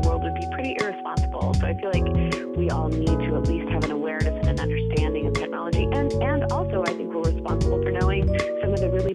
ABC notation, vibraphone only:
X:1
M:4/4
L:1/16
Q:"Swing 16ths" 1/4=79
K:F#dor
V:1 name="Vibraphone"
f12 z4 | z6 d B A3 G B2 A2 | c4 z4 ^A3 =d3 c2 |]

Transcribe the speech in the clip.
world would be pretty irresponsible. So I feel like we all need to at least have an awareness and an understanding of technology. And, and also I think we're responsible for knowing some of the really